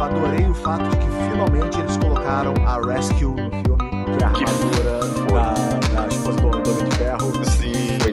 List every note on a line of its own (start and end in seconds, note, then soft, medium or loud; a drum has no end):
0.11 0.21 G2 medium
0.11 0.27 G3 medium
0.11 0.27 D4 medium
0.11 0.27 F4 medium
0.11 0.27 B4 loud
0.25 0.39 G2 medium
0.25 0.32 G3 medium
0.38 0.48 G1 medium
0.38 0.46 B3 medium
0.38 kick loud
0.65 0.76 G2 medium
0.65 1.04 G3 medium
0.65 1.04 D4 medium
0.65 1.04 F4 medium
0.65 1.04 D5 loud
0.65 high woodblock medium
0.80 0.89 G2 medium
0.80 0.86 G4 medium
0.92 1.13 G1 medium
0.92 0.97 D4 medium
0.92 kick loud
1.07 1.99 G3 medium
1.07 1.99 D4 medium
1.07 1.99 F4 medium
1.07 1.99 D5 medium
1.20 1.30 G2 medium
1.20 1.31 G3 medium
1.34 1.43 G2 medium
1.34 1.41 G3 loud
1.47 1.58 G1 medium
1.47 kick loud
1.61 1.68 G3 medium
1.61 high woodblock medium
1.74 1.85 G2 medium
1.74 1.79 G4 medium
1.89 1.98 G2 medium
1.89 1.95 G4 medium
2.01 2.12 G1 medium
2.01 2.26 G3 medium
2.01 2.06 G3 medium
2.01 2.26 D4 medium
2.01 2.26 F4 medium
2.01 2.26 B4 loud
2.01 kick loud
2.16 2.20 G4 loud
2.16 high woodblock medium
2.28 2.39 G2 medium
2.28 2.44 G3 medium
2.28 2.45 D4 medium
2.28 2.45 F4 medium
2.28 2.45 B4 medium
2.43 2.57 G2 medium
2.43 2.50 G3 medium
2.55 2.67 G1 medium
2.55 2.63 B3 medium
2.55 kick loud
2.83 2.94 G2 medium
2.83 2.99 G3 medium
2.83 2.99 D4 medium
2.83 2.99 F4 medium
2.83 2.99 B4 medium
2.83 high woodblock medium
2.98 3.07 G2 medium
2.98 3.04 G4 medium
3.10 3.31 G1 medium
3.10 3.15 D4 medium
3.10 kick loud
3.37 3.48 G2 medium
3.37 3.45 G3 medium
3.52 3.61 G2 medium
3.52 3.59 D4 medium
3.65 3.76 G1 medium
3.65 kick loud
3.80 3.89 B3 medium
3.80 high woodblock medium
3.92 4.03 G2 medium
3.92 4.16 G3 medium
3.92 4.04 B3 medium
3.92 4.17 D4 medium
3.92 4.17 F4 medium
3.92 4.17 B4 medium
4.07 4.16 G2 medium
4.07 4.13 G3 medium
4.19 4.30 C2 medium
4.19 4.44 A#3 medium
4.19 4.24 C4 medium
4.19 4.44 D4 medium
4.19 4.44 D#4 medium
4.19 4.44 C5 medium
4.19 kick loud
4.19 closed hi-hat soft
4.34 4.38 C5 medium
4.34 closed hi-hat soft
4.34 high woodblock medium
4.46 4.57 C3 medium
4.46 4.62 A#3 medium
4.46 4.63 D4 medium
4.46 4.63 D#4 medium
4.46 4.63 C5 loud
4.46 open hi-hat loud
4.61 4.76 C3 medium
4.61 4.68 C4 medium
4.61 closed hi-hat soft
4.74 4.85 C2 medium
4.74 4.82 D#4 medium
4.74 kick loud
4.74 clap loud
4.74 closed hi-hat soft
4.89 closed hi-hat soft
5.01 5.12 C3 medium
5.01 5.40 A#3 medium
5.01 5.40 D#4 medium
5.01 5.40 D5 loud
5.01 open hi-hat loud
5.01 high woodblock medium
5.16 5.25 C3 medium
5.16 5.23 C5 medium
5.16 closed hi-hat soft
5.29 5.49 C2 medium
5.29 5.33 G4 medium
5.29 kick loud
5.29 closed hi-hat soft
5.42 6.34 A#3 medium
5.42 6.35 D#4 medium
5.42 6.36 D5 medium
5.42 closed hi-hat soft
5.56 5.67 C3 medium
5.56 5.67 C4 medium
5.56 open hi-hat loud
5.71 5.80 C3 medium
5.71 5.77 C4 loud
5.71 closed hi-hat soft
5.83 5.94 C2 medium
5.83 kick loud
5.83 clap loud
5.83 closed hi-hat soft
5.98 6.04 C4 medium
5.98 closed hi-hat soft
5.98 high woodblock medium
6.11 6.21 C3 loud
6.11 6.15 C5 medium
6.11 open hi-hat medium
6.25 6.34 C3 medium
6.25 6.32 C5 medium
6.25 closed hi-hat soft
6.37 6.48 C2 medium
6.37 6.62 A#3 medium
6.37 6.42 C4 medium
6.37 6.62 D4 medium
6.37 6.62 D#4 medium
6.37 6.62 C5 loud
6.37 kick loud
6.37 closed hi-hat soft
6.53 6.57 C5 loud
6.53 closed hi-hat soft
6.53 high woodblock medium
6.65 6.76 C3 medium
6.65 6.81 A#3 medium
6.65 6.81 D4 medium
6.65 6.81 D#4 medium
6.65 6.81 C5 medium
6.65 open hi-hat loud
6.79 6.94 C3 medium
6.79 6.86 C4 medium
6.79 closed hi-hat soft
6.92 7.03 C2 medium
6.92 7.00 D#4 medium
6.92 kick loud
6.92 clap loud
6.92 closed hi-hat soft
7.07 closed hi-hat soft
7.19 7.30 C3 medium
7.19 7.35 A#3 medium
7.19 7.35 D4 medium
7.19 7.36 D#4 medium
7.19 7.36 C5 medium
7.19 open hi-hat medium
7.19 high woodblock medium
7.34 7.43 C3 medium
7.34 7.41 C5 medium
7.34 closed hi-hat soft
7.47 7.67 C2 medium
7.47 7.52 G4 loud
7.47 kick loud
7.47 closed hi-hat soft
7.62 closed hi-hat soft
7.74 7.85 C3 medium
7.74 7.85 C4 medium
7.74 open hi-hat medium
7.89 7.98 C3 medium
7.89 7.95 C4 loud
7.89 closed hi-hat soft
8.01 8.08 C2 medium
8.01 kick loud
8.01 clap loud
8.01 closed hi-hat soft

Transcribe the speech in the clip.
adorei o fato de que finalmente eles colocaram a Rescue no filme, que é a armadura da, da esposa do, do Homem de Ferro. Sim, foi